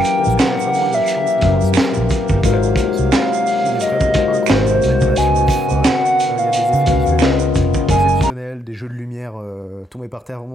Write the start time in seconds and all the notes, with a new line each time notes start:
Already playing: E3 F#3 A#3 C#4 G4 A#4 E5 G5
0.04 closed hi-hat, shaker
0.24 A#1, shaker
0.39 F#5, finger snap, snare, closed hi-hat, shaker
0.60 shaker
0.74 open hi-hat, shaker
0.93 E5, shaker
1.07 closed hi-hat, shaker
1.27 shaker
1.41 F#1 F#3 C#4 G4 A#4 E5, kick, closed hi-hat
1.61 F#2, shaker
1.74 finger snap, snare, closed hi-hat, shaker
1.78 muted fingered electric bass stroke
1.94 A#1, shaker
2.09 kick, closed hi-hat, shaker
2.28 G1, kick, shaker
2.43 G#1 C3 F#3 G#3 D#4 F4 F#4 A#4 F5, kick, closed hi-hat, shaker
2.47 B4
2.54 C5
2.63 shaker
2.76 kick, closed hi-hat, shaker
2.97 C2, shaker
3.12 F5, finger snap, snare, closed hi-hat, shaker
3.33 shaker
3.46 open hi-hat, shaker
3.66 shaker
3.80 D#5, closed hi-hat, shaker
4.00 kick, shaker
4.14 G#3 D#4 F4 F#4 A#4, kick, closed hi-hat
4.18 C5
4.34 shaker
4.46 G#1 G#3 D#4 F#4 C5, finger snap, snare, closed hi-hat, shaker
4.51 A#4 C5
4.67 shaker
4.82 C2, closed hi-hat, shaker
5.01 kick, shaker
5.15 C#2 C#3 D#3 B3 C#4 F#4 B4 G#5, closed hi-hat, shaker
5.20 D#5
5.35 shaker
5.48 kick, closed hi-hat, shaker
5.69 C#2, shaker
5.84 F#5, finger snap, snare, closed hi-hat, shaker
6.05 shaker
6.19 closed hi-hat, shaker
6.38 F5, shaker
6.53 closed hi-hat, shaker
6.73 C#3, shaker
6.86 C#2 C#3 C#4 F#4 B4 F5, kick, closed hi-hat, shaker
7.06 D#2, shaker
7.19 C#2 C#3 D#3 G#3 C#4 F4 A#4 B4, finger snap, snare, closed hi-hat, shaker
7.23 D#5
7.39 shaker
7.54 F1, kick, closed hi-hat, shaker
7.74 kick, shaker
7.89 F#1 F#3 G#3 A#3 C#4 G#4 A#4 D#5 G#5, kick, closed hi-hat, shaker
8.08 shaker
8.21 A#5, kick, closed hi-hat, shaker